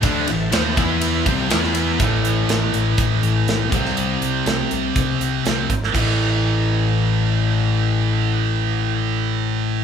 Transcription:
<<
  \new Staff \with { instrumentName = "Tonewheel organ" } { \time 4/4 \key a \minor \tempo 4 = 122 << { <c'' a''>4. <b' b''>4 <c'' a''>8 <b' b''>4 | r1 | r1 | r1 |
r1 | } \\ { e'1 | r1 | r1 | r1 |
r1 | } >> }
  \new Staff \with { instrumentName = "Distorted electric guitar" } { \clef bass \time 4/4 \key a \minor <d a d'>8 <a, e>8 <dis bes dis'>8 <e b e'>4 <c g c'>8 <e b e'>4 | <a, e a>2.~ <a, e a>8 <c g c'>8~ | <c g c'>2. <c g c'>8 r8 | <a, e a>1~ |
<a, e a>1 | }
  \new Staff \with { instrumentName = "Overdriven electric guitar" } { \clef bass \time 4/4 \key a \minor <d a d'>8 <a, e>8 <dis bes dis'>8 <e b e'>4 <c g c'>8 <e b e'>4 | <a, e a>2.~ <a, e a>8 <c g c'>8~ | <c g c'>2.~ <c g c'>8 r8 | <a, e a>1~ |
<a, e a>1 | }
  \new Staff \with { instrumentName = "Picked electric bass" } { \clef bass \time 4/4 \key a \minor d,8 a,,8 dis,8 e,4 c,8 e,4 | a,,8 a,,8 a,,8 a,,8 a,,8 a,,8 b,,8 c,8 | c,8 c,8 c,8 c,8 c,8 c,8 c,8 gis,,8 | a,,1~ |
a,,1 | }
  \new DrumStaff \with { instrumentName = "Drums" } \drummode { \time 4/4 <bd cymr>8 cymr8 <cymr sn>8 <bd cymr>8 cymr8 <bd cymr>8 <cymr sn>16 sn16 cymr8 | <hh bd>8 hh8 <hh sn>8 hh8 <hh bd>8 hh8 <hh sn>8 <hh bd>16 sn16 | hh8 hh8 <hh sn>8 hh8 <hh bd>8 hh8 <hh sn>8 <hh bd>16 sn16 | <cymc bd>4 r4 r4 r4 |
r4 r4 r4 r4 | }
>>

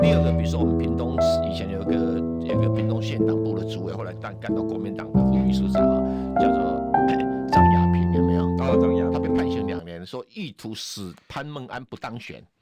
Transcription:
\new Staff \with { instrumentName = "Grand piano" } { \time 4/4 \key c \major \tempo 4 = 49 << { d''4 e''4 c''4 r4 | r8 e''8 f''8 g''8 a''4 c''4 | } \\ { e,8 <b e' gis'>4 <b e' gis'>8 a,8 <a e' a'>4 <a e' a'>8 | c,8 <c' g'>8 <bes c' g'>8 <c' g'>8 f,8 <c' a'>8 <a c' a'>8 <c' a'>8 | } >> }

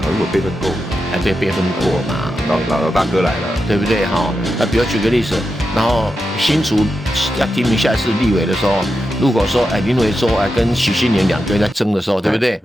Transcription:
<<
  \new Staff \with { instrumentName = "Steel-string acoustic guitar" } { \time 4/4 \key f \mixolydian \tempo 4 = 102 f8 a8 f8 a8 g'8 c'8 f8 a8 | bes,8 bes8 d8 bes8 f'8 c'8 d8 bes8 | r1 | r1 |
r1 | }
  \new Staff \with { instrumentName = "Overdriven electric guitar" } { \clef bass \time 4/4 \key f \mixolydian <f, c f>8 <f, c>8 <f, c>8 <f, c f>8 <f, c>8 <f, c f>8 <f, c>8 <f, c>8 | <bes, f bes>8 <bes, f>8 <bes, f>8 <bes, f bes>8 <bes, f>8 <bes, f bes>8 <bes, f>8 <bes, f>8 | <g, d g>8 <g, d>8 <g, d>8 <g, d g>8 <g, d>8 <g, d g>8 <g, d>8 <g, d>8 | <c g c'>8 <c g>8 <c g>8 <c g c'>8 <c g>8 <c g c'>8 <c g>8 <c g>8 |
<f, c f>8 <f, c>8 <f, c>8 <f, c f>8 <f, c>8 <f, c f>8 <f, c>8 <f, c>8 | }
  \new Staff \with { instrumentName = "Fingered electric bass" } { \clef bass \time 4/4 \key f \mixolydian f,,8 f,,8 f,,8 f,,8 f,,8 f,8 c,8 a,,8 | bes,,4 bes,,8 f,8 bes,,8 g,,8 bes,,4 | g,,8 g,,8 g,,8 g,,8 g,,8 g,8 d,8 g,,8 | c,4 c,8 g,8 c,8 bes,,8 c,4 |
f,,8 f,,8 f,,8 f,,8 f,,8 f,8 c,8 f,,8 | }
  \new DrumStaff \with { instrumentName = "Drums" } \drummode { \time 4/4 <bd cymr>8 cymr8 <cymr sn>8 <bd cymr>8 <bd cymr>8 <cymr sn>8 <cymr sn>8 cymr8 | <bd cymr>8 cymr8 <cymr sn>8 <bd cymr>8 <bd cymr>8 <cymr sn>8 sn8 sn16 sn16 | <cymc bd cymr>16 sn16 cymr8 <cymr sn>8 <bd cymr>8 <bd cymr>8 cymr8 <cymr sn>8 cymr8 | <bd cymr>8 cymr8 <cymr sn>8 <bd cymr>8 <bd cymr>8 cymr8 <cymr sn>8 cymr8 |
<bd cymr>16 sn16 cymr8 <cymr sn>8 <bd cymr>8 <bd cymr>8 cymr8 <cymr sn>8 cymr8 | }
>>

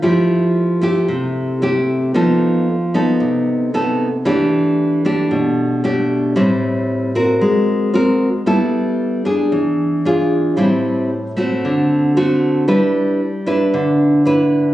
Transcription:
\new Staff \with { instrumentName = "Nylon-string guitar" } { \time 4/4 \key g \major \tempo 4 = 114 << { <a e' g'>4. <a e' g'>4. <a e' g'>4 | <b ees' a'>4 r8 <b ees' a'>4. <b ees' a'>8 r8 | <a d' g'>4. <a d' g'>4. <a d' g'>4 | <g c' e'>4. <c' fis' bes'>4. <c' ges' bes'>8 r8 |
<b e' a'>4. <d' aes'>4. <d' f' gis'>4 | <g c' e'>4 r8 <a c' fis'>4. <a c' fis'>4 | <d' e' b'>4 r8 <d' e' b'>4. <d' e' b'>4 | } \\ { f2 c2 | f2 c2 | e2 b,2 | a,2 aes2 |
g2 e2 | a,2 d2 | g2 d2 | } >> }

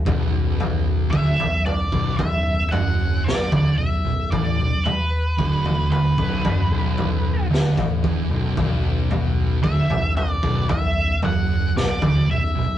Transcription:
<<
  \new Staff \with { instrumentName = "Lead electric guitar" } { \time 4/4 \key b \minor \tempo 4 = 56 r4 e''8 d''8 e''8 fis''8 d''8 e''8 | d''8 b'4 b'4. r4 | r4 e''8 d''8 e''8 fis''8 d''8 e''8 | }
  \new Staff \with { instrumentName = "Distorted electric guitar" } { \clef bass \time 4/4 \key b \minor b,,4 d,16 b,,8 b,,16 b,,8 fis,8 b,,16 d,16 b,,16 b,,16 | a,16 b,,16 r8 d,8. b,,16 fis,16 b,,8. d,16 a,16 e,16 b,,16 | b,,4 d,16 b,,8 b,,16 b,,8 fis,8 b,,16 d,16 b,,16 b,,16 | }
  \new Staff \with { instrumentName = "Distorted electric guitar" } { \clef bass \time 4/4 \key b \minor b,,4 d,16 b,,8 b,,16 b,,8 fis,8 b,,16 d,16 b,,16 b,,16 | a,16 b,,16 r8 d,8. b,,16 fis,16 b,,8. d,16 a,16 e,16 b,,16 | b,,4 d,16 b,,8 b,,16 b,,8 fis,8 b,,16 d,16 b,,16 b,,16 | }
  \new Staff \with { instrumentName = "Fingered electric bass" } { \clef bass \time 4/4 \key b \minor b,,,4 d,,16 b,,,8 b,,,16 b,,,8 fis,,8 b,,,16 d,,16 b,,,16 b,,,16 | a,,16 b,,,16 r8 d,,8. b,,,16 fis,,16 b,,,8. d,,16 a,,16 e,,16 b,,,16 | b,,,4 d,,16 b,,,8 b,,,16 b,,,8 fis,,8 b,,,16 d,,16 b,,,16 b,,,16 | }
  \new DrumStaff \with { instrumentName = "Drums" } \drummode { \time 4/4 <bd tomfh>8 tomfh8 bd16 tomfh16 toml16 bd16 <bd tomfh toml>8 <tomfh toml>8 sn16 <bd tomfh>8. | <bd tomfh>8 tomfh8 bd16 tomfh16 toml16 bd16 <bd tomfh toml>8 <tomfh toml>8 sn16 <bd tomfh>16 bd8 | <bd tomfh>8 tomfh8 bd16 tomfh16 toml16 bd16 <bd tomfh toml>8 <tomfh toml>8 sn16 <bd tomfh>8. | }
>>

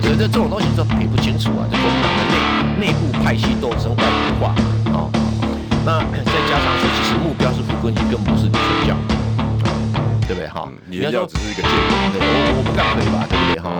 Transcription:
<<
  \new Staff \with { instrumentName = "Overdriven electric guitar" } { \clef bass \time 4/4 \key d \minor \tempo 4 = 106 <d, a,>8 <d, a,>8 <d, a,>8 <d, a,>8 <d, a,>8 <d, a,>8 <c g c'>8 <f, c f>8 | <d, a, d>8 <d, a,>8 <d, a,>8 <d, a,>8 <d, a,>8 <d, a,>8 <d, a, d>8 <d, a,>8 | <d, a,>8 <d, a,>8 <d, a,>8 <d, a,>8 <d, a,>8 <d, a,>8 <d, a, d>8 <f, c f>8 | <d, a, d>8 <d, a,>8 <d, a,>8 <d, a,>8 <d, a,>8 <d, a,>8 <d, a, d>8 <d, a,>8 |
<d, a,>8 <d, a,>8 <d, a,>8 <d, a,>8 r2 | r8 <d, a, d>8 <c g>16 r16 <d a d'>8 <d, a,>16 <d, a,>16 <d, a,>16 <d, a,>16 <d, a,>16 r16 <f, c f>8 | }
  \new Staff \with { instrumentName = "Picked electric bass" } { \clef bass \time 4/4 \key d \minor d,,8 d,,8 d,,8 d,,8 d,,8 bes,,8 c,8 f,,8 | d,,8 d,,8 d,,8 d,,8 d,,8 d,,8 d,,8 d,,8 | d,,8 d,,8 d,,8 d,,8 d,,8 d,,8 d,,8 f,,8 | d,,8 d,,8 d,,8 d,,8 d,,8 d,,8 d,,8 d,,8 |
d,,8 d,,8 d,,8 b,,8 r2 | r8 d,,8 c,16 r16 d,8 d,,16 d,,16 d,,16 d,,16 d,,16 r16 f,,8 | }
  \new DrumStaff \with { instrumentName = "Drums" } \drummode { \time 4/4 <hho bd sn>4 <hho sn>8 bd8 <hho bd sn>8 bd8 sn16 sn16 sn16 sn16 | <cymc sn>4 <hho sn>4 <hho bd sn>8 bd8 <hho sn>8 bd8 | <hho bd sn>4 <hho sn>4 <hho bd sn>8 bd8 <hho sn>8 bd8 | <hho sn>4 <hho sn>4 <hho bd sn>8 bd8 <hho sn>8 bd8 |
<hho bd sn>4 <hho sn>8 bd8 <cymc bd>4 r4 | <cymc bd>8. bd16 <hho sn>4 <hho bd>8 bd8 <hho sn>8 bd8 | }
>>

